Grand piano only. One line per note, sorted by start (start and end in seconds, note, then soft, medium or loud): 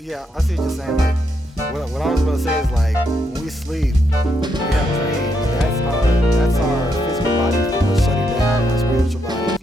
0.58 0.68 C4 medium
0.58 0.68 D#4 soft
0.58 0.68 G4 soft
0.58 0.68 A4 medium
0.87 0.97 C4 medium
0.87 0.97 D#4 medium
0.87 0.97 G4 medium
0.87 0.97 C5 medium
2.05 2.44 C4 medium
2.05 2.44 D4 medium
2.05 2.44 F#4 medium
2.05 2.44 A4 medium
3.06 3.22 C4 medium
3.06 3.22 D#4 soft
3.06 3.22 G4 soft
3.06 3.22 A4 medium
4.24 4.40 C4 soft
4.24 4.40 D4 soft
4.24 4.41 F#4 soft
4.24 4.41 A4 medium
6.62 6.78 C4 medium
6.62 6.78 D4 soft
6.62 6.78 F4 soft
6.62 6.78 G#4 medium
7.81 7.97 A#3 medium
7.81 7.97 D4 medium
7.81 7.97 F4 soft
7.81 7.97 G4 medium
8.88 8.98 C4 medium
8.88 8.98 C#4 medium
8.88 8.98 F4 soft
8.88 8.99 G4 medium